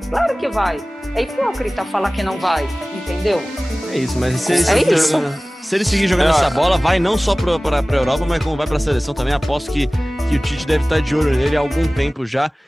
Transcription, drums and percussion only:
0.02 shaker
0.14 shaker
0.28 shaker
0.53 shaker
0.65 shaker
0.78 shaker
1.03 shaker
1.16 shaker
1.29 shaker
1.54 shaker
1.67 shaker
1.80 shaker
2.05 shaker
2.18 shaker
2.31 shaker
2.56 shaker
2.69 shaker
2.82 shaker
3.06 shaker
3.19 shaker
3.32 shaker
3.57 shaker
3.70 shaker
3.83 shaker
4.09 shaker
4.21 shaker
4.34 shaker
4.60 shaker
4.72 shaker
5.87 kick, shaker
6.12 mid tom, shaker
6.25 shaker
6.37 kick, cross-stick, shaker
6.63 shaker
6.75 mid tom, shaker
6.88 kick, shaker
7.14 shaker
7.26 shaker
7.38 kick, cross-stick, mid tom, shaker
7.65 shaker
7.77 shaker
7.90 kick, shaker
8.03 mid tom
8.16 shaker
8.29 shaker
8.41 kick, cross-stick, shaker
8.66 mid tom, shaker
8.79 shaker
8.92 kick, shaker
9.17 shaker
9.30 mid tom, shaker
9.42 kick, cross-stick, shaker
9.68 shaker
9.80 shaker
9.93 kick, mid tom, shaker
10.19 shaker
10.32 shaker
10.44 kick, cross-stick, shaker
10.57 mid tom
10.70 shaker
10.83 shaker
10.95 kick, shaker
11.21 mid tom, shaker
11.33 shaker
11.46 kick, cross-stick, shaker
11.71 shaker
11.83 mid tom, shaker
11.96 kick, shaker

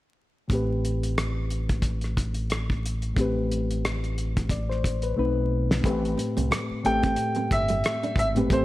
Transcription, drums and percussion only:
0.50 kick, closed hi-hat
0.85 closed hi-hat
1.03 closed hi-hat
1.18 cross-stick, closed hi-hat
1.51 closed hi-hat
1.69 kick, closed hi-hat
1.82 kick, closed hi-hat
2.01 cross-stick, closed hi-hat
2.17 kick, closed hi-hat
2.34 closed hi-hat
2.50 cross-stick, closed hi-hat
2.70 kick
2.86 closed hi-hat
3.02 closed hi-hat
3.17 kick, closed hi-hat
3.52 closed hi-hat
3.71 closed hi-hat
3.85 cross-stick, closed hi-hat
4.04 closed hi-hat
4.18 closed hi-hat
4.37 kick, closed hi-hat
4.49 kick, closed hi-hat
4.71 cross-stick
4.84 kick, closed hi-hat
5.02 closed hi-hat
5.71 snare
5.84 kick, closed hi-hat
6.05 closed hi-hat
6.19 closed hi-hat
6.37 closed hi-hat
6.52 cross-stick, closed hi-hat
6.85 closed hi-hat
7.03 kick, closed hi-hat
7.16 closed hi-hat
7.35 closed hi-hat
7.51 kick, closed hi-hat
7.68 closed hi-hat
7.84 cross-stick, closed hi-hat
8.03 closed hi-hat
8.16 kick, closed hi-hat
8.36 closed hi-hat
8.50 kick, closed hi-hat

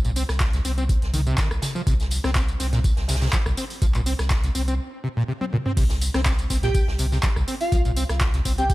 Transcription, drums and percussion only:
0.05 closed hi-hat, tambourine
0.16 closed hi-hat, open hi-hat, tambourine
0.29 cross-stick, snare, tambourine
0.40 kick, snare, clap, closed hi-hat, tambourine
0.53 snare, closed hi-hat, tambourine
0.65 closed hi-hat, open hi-hat, tambourine
0.78 closed hi-hat, tambourine
0.89 kick, closed hi-hat, tambourine
1.02 snare, closed hi-hat
1.14 closed hi-hat, open hi-hat, mid tom, tambourine
1.27 closed hi-hat, tambourine
1.38 kick, snare, clap, closed hi-hat, tambourine
1.51 cross-stick, tambourine
1.62 snare, closed hi-hat, open hi-hat, mid tom, tambourine
1.76 tambourine
1.87 kick, closed hi-hat, tambourine
2.00 snare, closed hi-hat, tambourine
2.10 closed hi-hat, open hi-hat, tambourine
2.24 cross-stick, snare, tambourine
2.35 kick, snare, clap, closed hi-hat, tambourine
2.49 closed hi-hat, tambourine
2.59 snare, closed hi-hat, open hi-hat, tambourine
2.73 snare, closed hi-hat, tambourine
2.84 kick, closed hi-hat, open hi-hat, tambourine
2.97 snare, closed hi-hat
3.08 snare, closed hi-hat, open hi-hat, tambourine
3.15 snare, closed hi-hat
3.22 snare, closed hi-hat, tambourine
3.27 snare, closed hi-hat
3.33 kick, snare, clap, closed hi-hat, tambourine
3.46 cross-stick, tambourine
3.57 closed hi-hat, open hi-hat, tambourine
3.70 open hi-hat, tambourine
3.82 kick, closed hi-hat, tambourine
3.94 clap, closed hi-hat, tambourine
4.06 closed hi-hat, open hi-hat, tambourine
4.19 cross-stick, snare, closed hi-hat, tambourine
4.30 kick, snare, clap, closed hi-hat, tambourine
4.43 snare, closed hi-hat, tambourine
4.55 closed hi-hat, open hi-hat, tambourine
4.68 closed hi-hat, tambourine
5.41 high tom
5.53 mid tom
5.66 mid tom
5.77 kick, closed hi-hat, crash, tambourine
5.89 snare, closed hi-hat, tambourine
6.01 closed hi-hat, open hi-hat, tambourine
6.14 cross-stick, snare, closed hi-hat, tambourine
6.25 kick, snare, clap, closed hi-hat, tambourine
6.39 closed hi-hat, tambourine
6.50 kick, snare, closed hi-hat, open hi-hat, tambourine
6.63 snare, closed hi-hat, tambourine
6.75 kick, closed hi-hat, open hi-hat, tambourine
6.88 snare
6.98 closed hi-hat, open hi-hat, tambourine
7.12 snare, tambourine
7.23 kick, snare, clap, closed hi-hat, tambourine
7.36 cross-stick, tambourine
7.48 closed hi-hat, open hi-hat, tambourine
7.61 open hi-hat, tambourine
7.72 kick, closed hi-hat, tambourine
7.85 closed hi-hat, tambourine
7.96 closed hi-hat, open hi-hat, tambourine
8.09 cross-stick, snare, closed hi-hat, tambourine
8.21 kick, snare, clap, closed hi-hat, tambourine
8.34 snare, closed hi-hat, tambourine
8.45 kick, closed hi-hat, open hi-hat, tambourine
8.58 closed hi-hat, tambourine
8.69 kick, closed hi-hat, tambourine

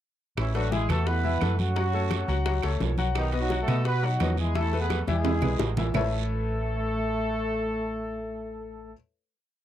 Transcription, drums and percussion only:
0.37 high bongo, high conga, high timbale, long guiro, claves
0.55 high bongo, high conga, high timbale
0.72 high bongo, high conga, short guiro
0.89 high bongo, high conga, low conga, high timbale, short guiro, claves
1.07 high bongo, high conga, high timbale, long guiro
1.24 high bongo, high conga
1.41 high bongo, low bongo, high conga, high timbale, short guiro, claves
1.59 high conga, short guiro
1.76 high bongo, high timbale, long guiro
1.93 high bongo, high conga
2.10 high bongo, high conga, high timbale, short guiro, claves
2.28 high bongo, high conga, short guiro
2.46 high bongo, high conga, high timbale, long guiro
2.62 high bongo, high conga, high timbale, claves
2.80 high bongo, low bongo, high conga, low timbale, short guiro
2.98 high conga, short guiro
3.15 high bongo, high conga, high timbale, long guiro, claves
3.32 high bongo, high conga, high timbale
3.50 high bongo, high conga, short guiro
3.68 high bongo, high conga, low conga, high timbale, short guiro, claves
3.85 high bongo, high conga, high timbale, long guiro
4.03 high bongo, high conga
4.20 high bongo, low bongo, high conga, high timbale, low timbale, short guiro, claves
4.37 high conga, short guiro
4.55 high bongo, high conga, high timbale, long guiro
4.73 high bongo, high conga
4.90 high bongo, high conga, high timbale, short guiro, claves
5.07 high bongo, high conga, short guiro
5.24 high bongo, high timbale, long guiro
5.42 high bongo, low conga, high timbale, claves
5.59 high bongo, low conga, low timbale, short guiro
5.77 low bongo, low conga, low timbale, short guiro
5.94 low bongo, low conga, low timbale, long guiro, claves

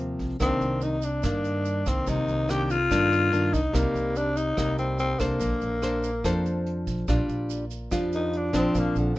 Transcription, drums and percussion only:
0.19 kick, closed hi-hat
0.40 kick, cross-stick, closed hi-hat, shaker
0.61 closed hi-hat, shaker
0.81 closed hi-hat, shaker
1.02 closed hi-hat, shaker
1.23 kick, cross-stick, closed hi-hat, shaker
1.44 closed hi-hat, shaker
1.65 closed hi-hat, shaker
1.86 kick, cross-stick, closed hi-hat, shaker
2.07 kick, closed hi-hat, shaker
2.28 closed hi-hat, shaker
2.49 cross-stick, closed hi-hat, shaker
2.70 closed hi-hat, shaker
2.91 kick, cross-stick, closed hi-hat, shaker
3.12 closed hi-hat, shaker
3.33 closed hi-hat, shaker
3.54 kick, closed hi-hat, shaker
3.74 kick, cross-stick, closed hi-hat, shaker
3.95 closed hi-hat, shaker
4.16 closed hi-hat, shaker
4.37 closed hi-hat, shaker
4.57 kick, cross-stick, closed hi-hat, shaker
4.78 closed hi-hat, shaker
4.99 closed hi-hat, shaker
5.20 kick, cross-stick, closed hi-hat, shaker
5.40 kick, closed hi-hat, shaker
5.61 closed hi-hat, shaker
5.82 cross-stick, closed hi-hat, shaker
6.04 closed hi-hat, shaker
6.24 kick, cross-stick, closed hi-hat, shaker
6.45 closed hi-hat, shaker
6.66 closed hi-hat
6.87 kick, closed hi-hat, shaker
7.08 kick, cross-stick, closed hi-hat, shaker
7.29 closed hi-hat, shaker
7.50 closed hi-hat, shaker
7.71 closed hi-hat, shaker
7.91 kick, cross-stick, closed hi-hat, shaker
8.12 closed hi-hat, shaker
8.33 closed hi-hat
8.54 kick, cross-stick, closed hi-hat, shaker
8.75 kick, closed hi-hat, shaker
8.96 closed hi-hat, shaker

